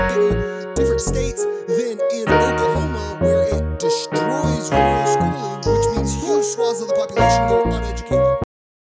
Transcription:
Already playing: grand piano F#3 F#4 A#4 C#5
0.15 soft synth lead G#4
0.30 analog synth bass A#1
0.76 analog synth bass C#2, soft synth lead A#4
1.07 analog synth bass F#1
1.37 soft synth lead G#4
1.68 soft synth lead A#4
1.98 soft synth lead C#5
2.27 analog synth bass D#2, grand piano D#3 D#4 F#4
2.32 grand piano A#4
2.60 soft synth lead A#4
2.75 analog synth bass D#2
3.21 analog synth bass F2, soft synth lead C#5
3.52 analog synth bass D#2
3.82 soft synth lead A#4
4.12 grand piano D#3 D#4 F#4 A#4
4.43 analog synth bass D#2
4.72 analog synth bass C#2, grand piano C#3 C#4 F4
4.76 grand piano G#4
5.05 soft synth lead G#4
5.20 analog synth bass F2
5.66 analog synth bass G#1, soft synth lead A#4
5.96 analog synth bass C#2
6.27 soft synth lead G#4
6.57 soft synth lead A#4
6.88 soft synth lead C#5
7.16 analog synth bass A#1, grand piano A#3 A#4 C#5
7.21 grand piano F5
7.49 soft synth lead A#4
7.65 analog synth bass A#1
8.11 analog synth bass C2, soft synth lead C#5

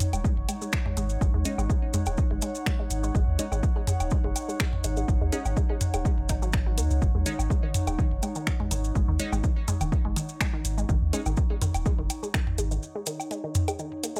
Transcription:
Already playing: ambient pad D#4 C#5 F#5
0.00 closed hi-hat, mid tom, maracas
0.13 sub bass D#1, synth pluck G#3, closed hi-hat, low woodblock, maracas
0.24 synth pluck G#3, kick, maracas
0.37 sub bass F#1
0.49 synth pluck G#3, closed hi-hat, low woodblock, maracas
0.62 synth pluck G#3, maracas
0.72 finger snap, kick, maracas
0.86 synth pluck G#3, mid tom
0.97 sub bass G#1, synth pluck G#3, closed hi-hat, maracas
1.09 maracas
1.21 sub bass G#1, synth pluck G#3, kick, maracas
1.34 sub bass D#2, synth pluck G#3
1.45 synth stab G#3 C#4 D#4, closed hi-hat, maracas
1.58 sub bass G#1, synth pluck G#3, low woodblock, maracas
1.70 synth pluck G#3, kick, maracas
1.94 synth pluck G#3, closed hi-hat, mid tom, maracas
2.06 sub bass D#1, synth pluck G#3, closed hi-hat, low woodblock, maracas
2.17 kick, maracas
2.31 sub bass F#1, synth pluck G#3
2.42 synth pluck G#3, closed hi-hat, maracas
2.55 maracas
2.66 synth pluck G#3, finger snap, kick, maracas
2.79 synth pluck G#3
2.90 sub bass G#1, closed hi-hat, maracas
3.03 synth pluck G#3, maracas
3.15 sub bass G#1, synth pluck G#3, kick, maracas
3.28 sub bass D#2
3.39 synth stab G#3 C#4 D#4, synth pluck G#3, closed hi-hat, maracas
3.52 sub bass G#1, synth pluck G#3, low woodblock, maracas
3.63 kick, maracas
3.76 synth pluck G#3
3.87 synth pluck G#3, closed hi-hat, mid tom, maracas
4.00 sub bass D#1, closed hi-hat, low woodblock, maracas
4.10 synth pluck G#3, kick, maracas
4.24 sub bass F#1, synth pluck G#3
4.36 closed hi-hat, low woodblock, maracas
4.49 synth pluck G#3, maracas
4.60 synth pluck G#3, finger snap, kick, maracas
4.73 mid tom
4.84 sub bass G#1, synth pluck G#3, closed hi-hat, maracas
4.97 synth pluck G#3, maracas
5.08 sub bass G#1, kick, maracas
5.21 sub bass D#2, synth pluck G#3
5.32 synth stab G#3 C#4 D#4, synth pluck G#3, closed hi-hat, maracas
5.45 sub bass G#1, low woodblock, maracas
5.57 synth pluck G#3, kick, maracas
5.70 synth pluck G#3
5.81 closed hi-hat, mid tom, maracas
5.94 sub bass D#1, synth pluck G#3, closed hi-hat, low woodblock, maracas
6.05 synth pluck G#3, kick, maracas
6.18 sub bass F#1
6.29 sub bass G#1, synth pluck D#4, kick, closed hi-hat, maracas
6.42 synth pluck F#3, maracas
6.53 synth pluck D#4, finger snap, kick, maracas
6.66 synth pluck F#3
6.78 sub bass D#2, synth pluck A#3, closed hi-hat, maracas
6.91 sub bass C#2, maracas
7.02 sub bass G#1, kick, maracas
7.15 sub bass D#2, synth pluck G#3
7.26 synth pluck D#3, synth stab G#3 C#4 D#4, closed hi-hat, maracas
7.39 sub bass G#1, low woodblock, maracas
7.50 synth pluck G#3, kick, maracas
7.63 synth pluck D#3
7.74 closed hi-hat, mid tom, maracas
7.87 sub bass D#1, synth pluck G#3, closed hi-hat, low woodblock, maracas
7.99 synth pluck D#3, kick, maracas
8.12 sub bass F#1
8.23 synth pluck G#3, closed hi-hat, low woodblock, maracas
8.35 synth pluck D#3, maracas
8.47 finger snap, kick, maracas
8.60 synth pluck G#3, mid tom
8.71 sub bass G#1, synth pluck D#3, closed hi-hat, maracas
8.84 maracas
8.95 sub bass G#1, synth pluck G#3, kick, maracas
9.08 sub bass D#2, synth pluck D#3
9.19 synth stab G#3 C#4 D#4, closed hi-hat, maracas
9.32 sub bass G#1, synth pluck G#3, low woodblock, maracas
9.44 synth pluck D#3, kick, maracas
9.68 synth pluck G#3, closed hi-hat, mid tom, maracas
9.81 sub bass D#1, synth pluck D#3, closed hi-hat, low woodblock, maracas
9.92 kick, maracas
10.05 sub bass F#1, synth pluck G#3
10.16 synth pluck D#3, closed hi-hat, maracas
10.29 maracas
10.41 synth pluck G#3, finger snap, kick, maracas
10.53 synth pluck D#3
10.65 sub bass G#1, closed hi-hat, maracas
10.78 synth pluck G#3, maracas
10.89 sub bass G#1, synth pluck D#3, kick, maracas
11.02 sub bass D#2
11.13 synth stab G#3 C#4 D#4, synth pluck G#3, closed hi-hat, maracas
11.26 sub bass G#1, synth pluck D#3, low woodblock, maracas
11.37 kick, maracas
11.50 synth pluck G#3
11.62 synth pluck D#3, closed hi-hat, mid tom, maracas
11.74 sub bass D#1, closed hi-hat, low woodblock, maracas
11.86 synth pluck G#3, kick, maracas
11.99 sub bass F#1, synth pluck D#3
12.10 closed hi-hat, low woodblock, maracas
12.23 synth pluck G#3, maracas
12.34 synth pluck D#3, finger snap, kick, maracas
12.47 mid tom
12.58 sub bass G#1, synth pluck G#3, closed hi-hat, maracas
12.71 synth pluck D#3, maracas
12.83 maracas
12.95 synth pluck G#3
13.06 synth pluck D#3, closed hi-hat, maracas
13.20 low woodblock, maracas
13.31 synth pluck G#3, closed hi-hat, maracas
13.44 synth pluck D#3
13.55 closed hi-hat, mid tom, maracas
13.68 synth pluck G#3, closed hi-hat, low woodblock, maracas
13.79 synth pluck D#3, maracas
14.04 synth pluck A#3, closed hi-hat, maracas
14.16 synth pluck G#3, maracas

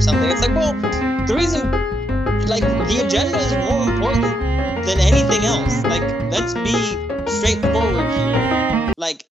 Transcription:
Already playing: cello G#3
0.12 upright bass F2, cello A#3, grand piano C4, frame drum
0.30 grand piano G#4, frame drum
0.39 upright bass F1
0.48 cello G#3, grand piano C4, frame drum
0.66 upright bass F2
0.83 cello C4, grand piano G#4, frame drum
0.92 upright bass D#2
1.01 grand piano C4
1.19 upright bass F1
1.37 upright bass F1, grand piano F4, frame drum
1.55 grand piano C4
1.64 upright bass F1
1.73 grand piano G#4
1.92 upright bass A#1
2.09 upright bass G1, grand piano C4, frame drum
2.26 upright bass G#1, cello G#3, grand piano G#4
2.44 upright bass A#1
2.61 upright bass A#1, cello A#3, grand piano C#4, frame drum
2.80 grand piano G#4
2.90 upright bass F2
2.98 grand piano C#4, cello C#4, frame drum
3.16 upright bass F2
3.33 cello C4, grand piano G#4, frame drum
3.43 upright bass A#1
3.51 grand piano C#4
3.70 upright bass A#2, cello A#3
3.87 upright bass G#1, grand piano F4, frame drum
4.05 grand piano A#3, cello A#3
4.14 upright bass A#2
4.23 grand piano G#4
4.41 upright bass C#2, cello C4
4.59 grand piano C#4, frame drum
4.68 upright bass F2
4.76 cello A#3, grand piano A#4
4.95 upright bass C#2
5.12 upright bass A#2, cello G#3, grand piano C#4, frame drum
5.29 grand piano G#4
5.40 upright bass A#1
5.48 grand piano C#3, cello C4, frame drum
5.66 upright bass A#2
5.84 cello A#3, grand piano G#4, frame drum
5.93 upright bass G#1
6.02 grand piano C#4
6.20 upright bass A#1
6.37 upright bass A#1, grand piano F4, frame drum
6.56 grand piano A#3
6.65 upright bass A#1
6.74 grand piano G#4
6.91 upright bass D#2
7.09 grand piano C#4, frame drum
7.18 upright bass F2
7.26 cello G#3, grand piano A#4
7.45 upright bass F2
7.63 upright bass D#2, cello A#3, grand piano C#4, frame drum
7.81 grand piano A#4
7.89 upright bass A#1
7.98 cello C#4, grand piano D#4, frame drum
8.16 upright bass A#1
8.33 cello C4, grand piano A#4, frame drum
8.43 upright bass D#2
8.51 grand piano D#4
8.70 upright bass D#3, cello A#3
8.87 upright bass C#2, grand piano G4, frame drum

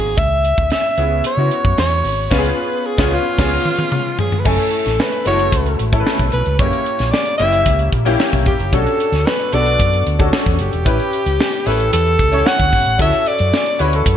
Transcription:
Already playing: fingered electric bass G#1, grand piano A#3 C4 D#4 F#4, alto saxophone G#4
0.18 fingered electric bass C#2, alto saxophone E5, kick, closed hi-hat
0.45 closed hi-hat
0.58 fingered electric bass D2, kick
0.70 alto saxophone E5, snare, closed hi-hat
0.97 fingered electric bass C#2, grand piano B3 C#4 E4 G#4, closed hi-hat
1.24 alto saxophone C#5, muted fingered electric bass stroke, closed hi-hat
1.37 fingered electric bass C#3, grand piano B3 C#4 E4 F#4
1.51 closed hi-hat
1.65 fingered electric bass F#2, kick
1.78 fingered electric bass E2, alto saxophone C#5, snare, closed hi-hat
2.04 fingered electric bass G#1, open hi-hat
2.31 fingered electric bass C#2, grand piano B3 C#4 F4, alto saxophone B4, kick, snare, crash
2.38 grand piano G#4
2.86 alto saxophone G#4
2.98 fingered electric bass C#2, grand piano B3 C#4 F4 G#4, kick, snare
3.14 alto saxophone F4
3.38 fingered electric bass C#2, grand piano B3 C#4 F4 G#4, kick, snare, crash
3.65 high tom
3.79 high tom
3.92 mid tom
4.19 alto saxophone G#4, floor tom
4.32 floor tom
4.40 alto saxophone B4
4.45 fingered electric bass F#1, grand piano A3 C#4 E4 G#5, alto saxophone A4, kick, crash
4.59 closed hi-hat
4.73 closed hi-hat
4.86 fingered electric bass A1, snare, closed hi-hat
5.00 alto saxophone B4, snare
5.12 closed hi-hat
5.25 fingered electric bass F#1, grand piano G#3 C#4 E4 F#4, alto saxophone C#5, snare, closed hi-hat
5.32 grand piano A3
5.39 closed hi-hat
5.52 fingered electric bass C#2, kick, closed hi-hat
5.66 closed hi-hat
5.79 fingered electric bass A1, closed hi-hat
5.92 grand piano A3 C#4 E4 A4, kick, closed hi-hat
6.00 grand piano B4
6.07 snare
6.19 fingered electric bass B1, kick, closed hi-hat
6.32 fingered electric bass B1, alto saxophone B4, closed hi-hat
6.46 fingered electric bass C#2, closed hi-hat
6.59 fingered electric bass F#1, grand piano A#3 C#4 E4 G4, alto saxophone C#5, kick, closed hi-hat
6.73 closed hi-hat
6.86 closed hi-hat
6.99 fingered electric bass A#1, snare, closed hi-hat
7.12 alto saxophone D5, snare
7.26 closed hi-hat
7.38 fingered electric bass F#1, grand piano A#3 C#4 E4 G4, alto saxophone E5, closed hi-hat
7.53 closed hi-hat
7.66 fingered electric bass C#2, kick, closed hi-hat
7.79 closed hi-hat
7.92 fingered electric bass A#1, kick, closed hi-hat
8.05 grand piano A#3 C#4 E4 G4, closed hi-hat
8.20 snare
8.32 fingered electric bass B1, kick, closed hi-hat
8.46 fingered electric bass E1, alto saxophone G4, kick, closed hi-hat
8.59 fingered electric bass F#1, closed hi-hat
8.72 fingered electric bass B1, grand piano C#4 D4 F#4 A4, alto saxophone A4, kick, closed hi-hat
8.87 closed hi-hat
9.00 closed hi-hat
9.12 fingered electric bass D2, snare, closed hi-hat
9.26 alto saxophone B4, snare
9.39 closed hi-hat
9.52 fingered electric bass B1, grand piano B3 D4 F#4 A4, alto saxophone D5, closed hi-hat
9.66 closed hi-hat
9.79 fingered electric bass F#2, kick, closed hi-hat
9.93 closed hi-hat
10.07 fingered electric bass D2, closed hi-hat
10.19 grand piano C#4 D4 F#4 A4, kick, closed hi-hat
10.33 snare
10.46 fingered electric bass E2, kick, closed hi-hat
10.59 fingered electric bass F#1, alto saxophone G4, closed hi-hat
10.73 fingered electric bass E1, closed hi-hat
10.85 fingered electric bass A1, grand piano C#4 E4 G4 B4, kick, closed hi-hat
11.00 closed hi-hat
11.13 closed hi-hat
11.26 fingered electric bass C#2, closed hi-hat
11.40 snare
11.53 closed hi-hat
11.66 fingered electric bass A1, grand piano C#4 E4 G4 B4, alto saxophone A4, open hi-hat
11.80 closed hi-hat
11.93 fingered electric bass E2, alto saxophone A4, closed hi-hat
12.06 closed hi-hat
12.19 fingered electric bass C#2, kick, closed hi-hat
12.32 grand piano C#4 E4 G4 C#5, closed hi-hat
12.46 alto saxophone F#5, snare
12.59 fingered electric bass D2, kick, closed hi-hat
12.72 fingered electric bass G1, kick, open hi-hat
12.86 fingered electric bass A1, closed hi-hat
12.98 fingered electric bass D2, grand piano C#4 E4 F#4 A4, alto saxophone E5, kick, closed hi-hat
13.13 closed hi-hat
13.26 alto saxophone D5, closed hi-hat
13.39 fingered electric bass F#2, closed hi-hat
13.54 snare
13.66 closed hi-hat
13.79 fingered electric bass D2, grand piano C#4 E4 F#4 B4, alto saxophone C#5, closed hi-hat
13.93 alto saxophone A4, closed hi-hat
14.06 fingered electric bass F#2, kick, closed hi-hat

